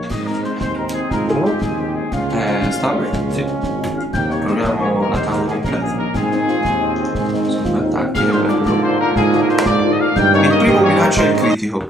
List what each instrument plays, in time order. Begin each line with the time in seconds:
Already playing: trumpet section C#5
0.09 tuba G#2, trombone section G#3 C4, euphonium C4, trumpet section D#5, piccolo D#6, concert bass drum, snare, crash
0.26 french horn section G#3 C4 D#4, trumpet section A#4, piccolo A#5, snare
0.43 french horn section G#3 C4 D#4, trumpet section C5, piccolo C6, snare
0.60 tuba D#2, trumpet section C5, piccolo C6, concert bass drum, snare
0.77 french horn section G#3 C4 D#4, trumpet section A#4, piccolo A#5
0.94 french horn section G#3 C4 D#4, trumpet section G#4, piccolo G#5
1.11 tuba G#2, euphonium F4, trumpet section A#4, piccolo A#5, concert bass drum, snare
1.28 french horn section G#3 C4 D#4, trumpet section G#4, piccolo G#5, snare
1.45 french horn section G#3 C4 D#4, trumpet section G4, piccolo G5, snare
1.61 tuba D#2, euphonium D#4, trumpet section G#4, piccolo G#5, concert bass drum, snare
1.78 french horn section G#3 C4 D#4, trumpet section G4, piccolo G5
1.95 french horn section G#3 C4 D#4, trumpet section G#4, piccolo G#5
2.12 tuba C#2, trombone section G#3 C#4, euphonium C#4, trumpet section F4, piccolo F5, concert bass drum, snare, crash
2.29 french horn section G#3 C#4 F4, snare
2.46 french horn section G#3 C#4 F4, snare
2.61 tuba G#1, euphonium C#4, concert bass drum, snare
2.78 french horn section G#3 C#4 F4, euphonium C4
2.96 french horn section G#3 C#4 F4, euphonium A#3
3.12 tuba C#2, euphonium G#3, concert bass drum, snare
3.29 french horn section G#3 C#4 F4, euphonium A#3, snare
3.45 french horn section G#3 C#4 F4, euphonium C4, snare
3.62 tuba G#1, euphonium C#4, concert bass drum, snare
3.79 french horn section G#3 C#4 F4, euphonium D#4
3.96 french horn section G#3 C#4 F4, euphonium C#4, trumpet section F5, piccolo F6
4.13 tuba D#2, trombone section D#3 A#3, euphonium C4, trumpet section G5, piccolo G6, concert bass drum, snare, crash
4.30 french horn section G3 A#3 D#4, trumpet section C#5, piccolo C#6, snare
4.46 french horn section G3 A#3 D#4, trumpet section D#5, piccolo D#6, snare
4.63 tuba A#1, euphonium A#3, trumpet section D#5, piccolo D#6, concert bass drum, snare
4.80 french horn section G3 A#3 D#4, trumpet section C#5, piccolo C#6
4.96 french horn section G3 A#3 D#4, trumpet section A#4, piccolo A#5
5.13 tuba D#2, euphonium D#4, trumpet section C5, piccolo C6, concert bass drum, snare
5.30 french horn section G3 A#3 D#4, trumpet section A#4, piccolo A#5, snare
5.48 french horn section G3 A#3 D#4, trumpet section G#4, piccolo G#5, snare
5.63 tuba A#1, euphonium C#4, trumpet section A#4, piccolo A#5, concert bass drum, snare
5.80 french horn section G3 A#3 D#4, trumpet section G#4, piccolo G#5
5.97 french horn section G3 A#3 D#4, trumpet section A#4, piccolo A#5
6.14 tuba G#2, trombone section D#3 C4, euphonium C4, trumpet section G#4, piccolo G#5, concert bass drum, snare, crash
6.31 french horn section C4 D#4, euphonium D#4, snare
6.47 french horn section C4 D#4, euphonium F4, snare
6.64 tuba D#2, concert bass drum, snare
6.80 french horn section C4 D#4
6.97 french horn section C4 D#4
7.14 tuba G#2, euphonium D#4, concert bass drum, snare
7.31 french horn section C4 D#4
7.48 french horn section C4 D#4
7.65 tuba D#2, euphonium F4, concert bass drum, snare
7.81 french horn section C4 D#4, euphonium D#4
7.98 french horn section C4 D#4, euphonium C4
8.14 tuba G#2, trombone section D3 A#3, euphonium G#4, trumpet section F5, piccolo F6, concert bass drum, snare, crash
8.31 french horn section A#3 D4 F4, trumpet section C5, piccolo C6, snare
8.48 french horn section A#3 D4 F4, trumpet section D5, piccolo D6, snare
8.65 tuba G#2, euphonium F4, trumpet section D5, piccolo D6, concert bass drum, snare
8.82 french horn section A#3 D4 F4, trumpet section C5, piccolo C6
8.99 french horn section A#3 D4 F4, trumpet section A#4, piccolo A#5
9.15 tuba G#2, trumpet section G#4, piccolo G#5, concert bass drum, snare
9.33 french horn section A#3 D4 F4, snare
9.41 trumpet section A#4, piccolo A#5
9.49 french horn section A#3 D4 F4, trumpet section C5, piccolo C6, snare
9.66 tuba G#2, trumpet section D5, piccolo D6, concert bass drum, snare
9.83 french horn section A#3 D4 F4
9.92 trumpet section D#5, piccolo D#6
9.99 french horn section A#3 D4 F4, trumpet section F5, piccolo F6
10.16 tuba G2, trombone section D#3 A#3, euphonium D#4, trumpet section G5, piccolo G6, concert bass drum, snare, crash
10.33 french horn section A#3 C#4 D#4, trumpet section C#5, piccolo C#6, snare
10.50 french horn section A#3 C#4 D#4, trumpet section D#5, piccolo D#6, snare
10.66 tuba G2, euphonium G4, trumpet section D#5, piccolo D#6, concert bass drum, snare
10.83 french horn section A#3 C#4 D#4, trumpet section C#5, piccolo C#6
11.00 french horn section A#3 C#4 D#4, trumpet section A#4, piccolo A#5
11.16 tuba G#2, trombone section G#3, euphonium D#4, trumpet section C5, piccolo C6, concert bass drum, snare
11.34 french horn section G#3 C4 D#4, snare
11.41 trumpet section C#5, piccolo C#6
11.49 french horn section G#3 C4 D#4, trumpet section D#5, piccolo D#6, snare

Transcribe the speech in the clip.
Dopo? Eh, sta a me. Sì. Proviamo l'attacco completo. Sono due attacchi, che bello. Il primo minaccia il critico.